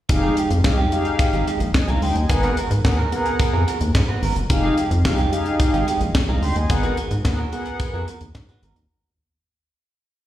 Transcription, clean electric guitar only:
0.09 muted clean electric guitar stroke soft
0.23 0.35 G#3 medium
0.23 0.36 D#4 medium
0.23 0.38 G#4 medium
0.36 0.52 G#3 medium
0.36 0.50 D#4 medium
0.36 0.49 G4 medium
0.50 muted clean electric guitar stroke soft
0.64 muted clean electric guitar stroke soft
0.78 0.90 G#3 medium
0.78 0.91 D#4 medium
0.78 0.92 G4 medium
0.91 1.07 G#3 medium
0.91 1.05 D#4 medium
0.91 1.04 G4 medium
1.05 muted clean electric guitar stroke soft
1.19 muted clean electric guitar stroke soft
1.33 1.45 G#3 soft
1.33 1.46 D#4 medium
1.33 1.47 G4 medium
1.47 1.66 G#3 medium
1.47 1.60 D#4 medium
1.47 1.59 G4 loud
1.60 muted clean electric guitar stroke soft
1.74 muted clean electric guitar stroke soft
1.88 2.00 G#3 medium
1.88 2.01 D#4 medium
1.88 2.03 G#4 medium
2.02 2.17 G#3 medium
2.02 2.16 D#4 medium
2.02 2.14 G4 medium
2.16 muted clean electric guitar stroke soft
2.29 muted clean electric guitar stroke soft
2.43 2.56 B3 medium
2.43 2.57 F#4 medium
2.43 2.58 B4 medium
2.57 2.72 B3 medium
2.57 2.71 F#4 medium
2.57 2.70 A#4 medium
2.71 muted clean electric guitar stroke soft
2.85 muted clean electric guitar stroke soft
2.98 3.11 B3 medium
2.98 3.11 F#4 medium
2.98 3.12 A#4 medium
3.12 3.27 B3 medium
3.12 3.26 F#4 medium
3.12 3.25 A#4 medium
3.26 muted clean electric guitar stroke soft
3.40 muted clean electric guitar stroke soft
3.53 3.66 B3 medium
3.53 3.67 F#4 medium
3.53 3.67 A#4 medium
3.67 3.87 B3 medium
3.67 3.81 F#4 medium
3.67 3.80 A#4 medium
3.81 muted clean electric guitar stroke soft
3.95 muted clean electric guitar stroke soft
4.08 4.20 B3 medium
4.08 4.21 F#4 medium
4.08 4.23 B4 medium
4.22 4.37 B3 medium
4.22 4.36 F#4 medium
4.22 4.34 A#4 medium
4.36 muted clean electric guitar stroke soft
4.49 muted clean electric guitar stroke soft
4.63 4.76 G#3 medium
4.63 4.77 D#4 medium
4.63 4.78 G#4 medium
4.77 4.92 G#3 medium
4.77 4.91 D#4 medium
4.77 4.89 G4 medium
4.91 muted clean electric guitar stroke soft
5.04 muted clean electric guitar stroke soft
5.18 5.30 G#3 medium
5.18 5.31 D#4 medium
5.18 5.32 G4 medium
5.32 5.47 G#3 medium
5.32 5.45 D#4 medium
5.32 5.44 G4 medium
5.46 muted clean electric guitar stroke medium
5.59 muted clean electric guitar stroke soft
5.73 5.86 G#3 medium
5.73 5.87 D#4 medium
5.73 5.87 G4 medium
5.87 6.07 G#3 medium
5.87 6.01 D#4 medium
5.87 6.00 G4 medium
6.01 muted clean electric guitar stroke medium
6.15 muted clean electric guitar stroke soft
6.29 6.41 G#3 medium
6.29 6.42 D#4 medium
6.29 6.43 G#4 medium
6.42 6.57 G#3 medium
6.42 6.56 D#4 medium
6.42 6.55 G4 medium
6.56 muted clean electric guitar stroke soft
6.70 muted clean electric guitar stroke soft
6.83 6.96 B3 medium
6.83 6.97 F#4 medium
6.83 6.98 B4 medium
6.97 7.13 B3 medium
6.97 7.11 F#4 medium
6.97 7.10 A#4 medium
7.11 muted clean electric guitar stroke soft
7.25 muted clean electric guitar stroke soft
7.38 7.51 B3 medium
7.38 7.52 F#4 medium
7.38 7.52 A#4 medium
7.52 7.67 B3 medium
7.52 7.66 F#4 medium
7.52 7.65 A#4 medium
7.66 muted clean electric guitar stroke soft
7.80 muted clean electric guitar stroke soft
7.94 8.06 B3 medium
7.94 8.07 F#4 medium
7.94 8.08 A#4 medium
8.07 8.27 B3 medium
8.07 8.21 F#4 medium
8.07 8.20 A#4 medium
8.21 muted clean electric guitar stroke soft
8.35 muted clean electric guitar stroke soft
8.49 8.61 B3 medium
8.49 8.62 F#4 medium
8.49 8.64 B4 medium
8.62 8.78 B3 medium
8.62 8.76 F#4 medium
8.62 8.75 A#4 medium
8.76 muted clean electric guitar stroke soft

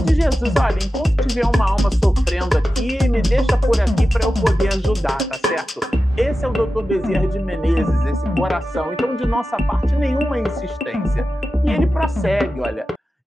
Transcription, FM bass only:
0.08 0.82 C2 loud
0.81 0.96 G1 loud
0.94 1.02 C2 loud
1.43 1.51 G1 medium
1.78 1.88 G1 medium
1.92 2.00 A#1 medium
2.03 2.77 C2 loud
2.76 2.91 G1 loud
2.89 2.97 C2 loud
3.25 3.68 G1 medium
3.73 3.92 C2 medium
3.98 4.73 C2 loud
4.71 4.86 G1 medium
4.84 4.92 C2 loud
5.93 6.68 C2 loud
6.66 6.81 G1 loud
6.80 6.87 C2 medium
7.15 7.59 G1 medium
7.64 7.82 C2 medium
7.88 8.63 C2 loud
8.61 8.76 G1 medium
8.75 8.83 C2 loud
9.23 9.31 G1 medium
9.59 9.68 G1 medium
9.72 9.80 A#1 medium
9.83 10.58 C2 loud
10.56 10.71 G1 loud
10.70 10.78 C2 loud
11.05 11.49 G1 medium
11.54 11.72 C2 medium
11.78 12.53 C2 loud
12.51 12.66 G1 medium
12.65 12.73 C2 loud

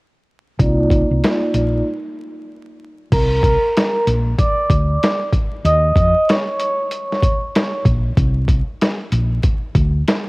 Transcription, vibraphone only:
0.59 1.49 A#3 medium
0.59 1.50 D#4 medium
0.59 1.50 F4 medium
0.59 1.50 D5 medium
1.54 1.79 A#3 medium
1.54 1.79 D#4 medium
1.54 1.79 F4 medium
1.54 1.79 D5 medium
3.12 4.03 A#4 loud
3.12 4.03 A#5 medium
4.38 5.29 D5 medium
4.38 5.29 D6 medium
5.65 6.30 D#5 loud
5.65 6.24 D#6 medium
6.28 7.82 C#5 medium
6.28 7.82 C#6 medium

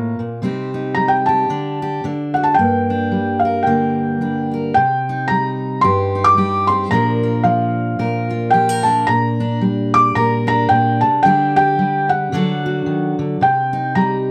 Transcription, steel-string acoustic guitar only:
0.00 0.19 A2 medium
0.00 0.42 A#3 medium
0.00 0.40 F4 medium
0.19 0.42 A#2 medium
0.42 1.49 C3 medium
0.42 0.95 G3 soft
0.42 1.49 C4 medium
0.42 0.73 D#4 soft
0.42 1.27 G4 medium
0.74 1.48 D#4 medium
0.96 1.48 G3 medium
1.29 1.81 G4 medium
1.50 2.02 D3 medium
1.50 2.02 D4 medium
1.82 2.05 G4 medium
2.04 2.56 D3 medium
2.04 2.56 D4 soft
2.36 2.56 F#4 medium
2.58 4.75 G2 medium
2.58 3.66 A#3 soft
2.90 4.21 D4 soft
3.12 4.20 G3 medium
3.45 4.52 A#4 medium
3.66 4.72 D3 medium
3.66 4.75 A#3 soft
4.21 4.73 G3 medium
4.21 4.76 D4 soft
4.54 4.73 A#4 medium
4.77 5.84 C3 medium
5.09 6.14 D#4 medium
5.30 6.36 G3 medium
5.84 6.90 G2 medium
5.84 6.36 G4 medium
6.15 6.89 D#4 medium
6.37 6.89 G3 medium
6.37 6.92 G4 medium
6.69 6.89 C4 medium
6.91 7.99 A#2 medium
6.91 7.43 F3 medium
6.91 8.85 D4 medium
6.91 7.22 F4 medium
6.91 7.99 A#4 medium
7.23 8.29 F4 medium
7.44 8.53 F3 medium
7.99 9.05 A#2 medium
7.99 8.53 A#4 medium
8.31 9.05 F4 medium
8.54 9.08 F3 medium
8.54 8.69 G4 medium
8.69 9.08 A#4 soft
8.86 9.40 D4 medium
9.09 10.14 A#2 medium
9.40 10.46 D4 medium
9.61 11.22 G3 medium
10.15 10.69 A#2 medium
10.15 11.22 A#4 medium
10.47 11.25 D4 medium
10.70 11.02 A#2 medium
11.02 11.24 C3 medium
11.25 12.30 D3 medium
11.25 11.78 G3 medium
11.25 12.31 D4 medium
11.25 11.55 G4 medium
11.56 12.33 G4 medium
11.79 12.30 G3 medium
12.32 12.86 D3 medium
12.32 13.39 F#3 medium
12.32 13.39 D4 medium
12.32 12.65 F#4 medium
12.32 13.40 A4 medium
12.66 13.39 F#4 medium
12.86 13.18 D#3 medium
13.19 13.41 D3 medium
13.41 14.30 C3 medium
13.73 14.30 D#4 medium
13.96 14.30 G3 medium

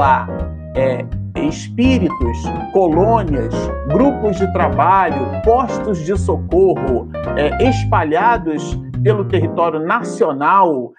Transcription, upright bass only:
0.04 0.38 F2 medium
0.39 0.74 D#2 medium
0.75 1.10 A#2 medium
1.12 1.34 G2 medium
1.35 muted upright bass stroke soft
1.48 1.83 G#2 medium
1.84 2.06 F2 medium
2.09 muted upright bass stroke soft
2.21 2.55 D#2 loud
2.56 2.91 C#2 medium
2.92 3.27 B1 medium
3.27 3.62 A1 medium
3.63 3.99 C#2 medium
4.00 4.35 D#2 medium
4.36 4.71 F2 loud
4.72 4.94 A#2 medium
4.95 muted upright bass stroke soft
5.08 5.43 F#2 medium
5.44 5.79 D2 loud
5.80 6.02 D#2 medium
6.02 muted upright bass stroke soft
6.15 6.51 F2 medium
6.51 6.87 D2 loud
6.87 7.23 D#2 medium
7.23 7.59 C2 loud
7.59 7.95 G#1 loud
8.35 8.67 D3 medium
8.72 8.93 C3 medium
8.94 9.08 B2 medium
9.08 9.29 A#2 medium
9.30 9.42 G#2 medium

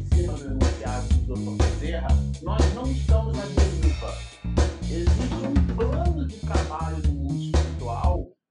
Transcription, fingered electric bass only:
0.12 0.32 G#1 loud
0.48 0.68 G#1 medium
0.85 1.06 G#1 loud
1.10 1.31 G#1 loud
1.35 1.55 G#2 medium
1.60 1.80 G#1 medium
1.84 2.05 B1 loud
2.09 2.30 C#2 loud
2.47 2.67 C#2 medium
2.84 3.04 C#2 medium
3.08 3.34 C#2 loud
3.33 3.53 C#3 loud
3.58 3.83 C#2 medium
3.83 4.23 A#1 loud
4.44 4.65 A#1 loud
4.82 5.02 A#1 medium
5.07 5.33 A#1 loud
5.31 5.52 A#2 loud
5.56 5.76 A#1 medium
5.81 6.01 C#2 medium
6.05 6.26 D#2 medium
6.43 6.63 D#2 medium
6.81 7.01 D#2 medium
7.04 7.25 D#2 medium
7.30 7.50 D#3 medium
7.54 7.75 D#2 medium
7.78 7.99 F#1 medium
8.04 8.24 G#1 loud

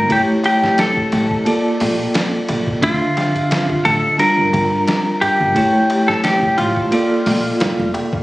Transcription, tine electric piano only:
0.00 0.12 G3 medium
0.00 0.12 A#3 medium
0.00 0.12 D4 medium
0.00 0.12 F4 medium
0.09 1.40 A3 medium
0.09 1.41 E4 medium
0.09 1.41 G4 medium
0.09 1.42 C#5 medium
1.45 2.76 A#3 medium
1.45 2.77 F4 medium
1.45 2.77 A4 medium
1.45 2.78 D5 medium
2.81 4.12 D3 medium
2.81 4.13 D4 medium
2.81 4.14 F4 medium
2.81 4.14 E5 medium
4.18 5.49 G3 medium
4.18 5.50 D4 medium
4.18 5.50 F4 medium
4.18 5.51 A#4 medium
5.55 6.85 A3 medium
5.55 6.86 E4 medium
5.55 6.86 G4 medium
5.55 6.87 C#5 medium
6.91 8.22 A#3 medium
6.91 8.22 F4 medium
6.91 8.22 A4 medium
6.91 8.22 D5 medium

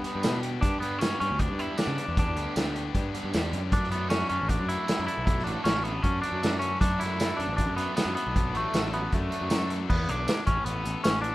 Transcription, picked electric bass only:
0.15 0.23 G2 medium
0.24 0.58 B2 medium
0.63 1.13 G2 medium
1.21 1.30 G2 medium
1.31 1.47 D2 medium
1.50 1.67 G2 medium
1.87 1.96 C#3 medium
2.08 2.37 E2 medium
2.37 2.45 D2 medium
2.56 2.90 D2 medium
2.95 3.11 G2 medium
3.24 3.32 G2 medium
3.35 3.52 E2 medium
3.53 3.70 F#2 medium
3.73 4.23 F#2 medium
4.30 4.39 F#2 medium
4.42 4.58 A1 medium
4.60 4.77 F#2 medium
4.99 5.07 F#2 medium
5.18 5.47 B1 medium
5.47 5.55 A1 medium
5.65 5.99 A1 medium
6.04 6.21 F#2 medium
6.32 6.41 F#2 medium
6.43 6.77 F#2 medium
6.81 7.31 F#2 medium
7.40 7.47 F#2 medium
7.48 7.65 A1 medium
7.67 7.84 F#2 medium
8.06 8.15 F#2 medium
8.27 8.55 B1 medium
8.55 8.64 A1 medium
8.74 9.08 A1 medium
9.13 9.30 F#2 medium
9.41 9.50 F#2 medium
9.50 9.84 F#2 medium
9.90 10.07 E2 medium
10.08 10.26 B1 medium
10.48 10.56 A1 medium
10.65 10.83 A1 medium
10.86 10.94 A1 medium
11.06 11.31 A1 medium

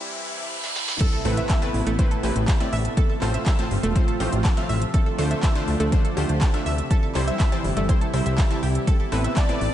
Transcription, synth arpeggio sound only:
1.00 1.09 A4 loud
1.00 1.09 A5 medium
1.13 1.18 A4 medium
1.13 1.18 A5 medium
1.25 1.28 A4 medium
1.25 1.28 A5 medium
1.37 1.43 E5 medium
1.37 1.43 E6 medium
1.50 1.58 E5 loud
1.50 1.58 E6 medium
1.62 1.70 A5 medium
1.62 1.70 A6 medium
1.87 1.92 A3 loud
1.87 1.92 A4 medium
1.99 2.04 C5 medium
1.99 2.04 C6 medium
2.11 2.17 A4 medium
2.11 2.17 A5 medium
2.23 2.32 G4 medium
2.23 2.32 G5 medium
2.48 2.51 A5 medium
2.48 2.51 A6 medium
2.60 2.64 E5 medium
2.60 2.64 E6 medium
2.73 2.78 E5 loud
2.73 2.78 E6 medium
2.97 3.06 A4 loud
2.97 3.06 A5 medium
3.10 3.15 A4 medium
3.10 3.15 A5 medium
3.22 3.25 A4 medium
3.22 3.25 A5 medium
3.34 3.40 E5 medium
3.34 3.40 E6 medium
3.46 3.55 E5 loud
3.46 3.55 E6 medium
3.59 3.67 A5 medium
3.59 3.67 A6 medium
3.83 3.89 A3 loud
3.83 3.89 A4 medium
3.96 4.01 C5 medium
3.96 4.01 C6 medium
4.08 4.13 A4 medium
4.08 4.13 A5 medium
4.20 4.29 G4 medium
4.20 4.29 G5 medium
4.45 4.48 A5 medium
4.45 4.48 A6 medium
4.57 4.60 E5 medium
4.57 4.60 E6 medium
4.69 4.75 E5 loud
4.69 4.75 E6 medium
4.94 5.02 A4 loud
4.94 5.02 A5 medium
5.06 5.12 A4 medium
5.06 5.12 A5 medium
5.18 5.22 A4 medium
5.18 5.22 A5 medium
5.31 5.36 E5 medium
5.31 5.36 E6 medium
5.43 5.51 E5 loud
5.43 5.51 E6 medium
5.55 5.64 A5 medium
5.55 5.64 A6 medium
5.80 5.86 A3 loud
5.80 5.86 A4 medium
5.92 5.98 C5 medium
5.92 5.98 C6 medium
6.05 6.10 A4 medium
6.05 6.10 A5 medium
6.17 6.25 G4 medium
6.17 6.25 G5 medium
6.41 6.45 A5 medium
6.41 6.45 A6 medium
6.54 6.57 E5 medium
6.54 6.57 E6 medium
6.66 6.72 E5 loud
6.66 6.72 E6 medium
6.91 6.99 A4 loud
6.91 6.99 A5 medium
7.03 7.08 A4 medium
7.03 7.08 A5 medium
7.15 7.19 A4 medium
7.15 7.19 A5 medium
7.28 7.33 E5 medium
7.28 7.33 E6 medium
7.40 7.48 E5 loud
7.40 7.48 E6 medium
7.52 7.60 A5 medium
7.52 7.60 A6 medium
7.77 7.82 A3 loud
7.77 7.82 A4 medium
7.89 7.95 C5 medium
7.89 7.95 C6 medium
8.01 8.07 A4 medium
8.01 8.07 A5 medium
8.14 8.19 E5 medium
8.14 8.19 E6 medium
8.26 8.34 E5 medium
8.26 8.34 E6 medium
8.38 8.42 A4 medium
8.38 8.42 A5 medium
8.51 8.56 A5 medium
8.51 8.56 A6 medium
8.63 8.71 G4 medium
8.63 8.71 G5 medium
8.87 8.96 A4 loud
8.87 8.96 A5 medium
9.00 9.05 A4 medium
9.00 9.05 A5 medium
9.12 9.15 A4 medium
9.12 9.15 A5 medium
9.24 9.30 E5 medium
9.24 9.30 E6 medium
9.37 9.45 E5 loud
9.37 9.45 E6 medium
9.49 9.57 A5 medium
9.49 9.57 A6 medium

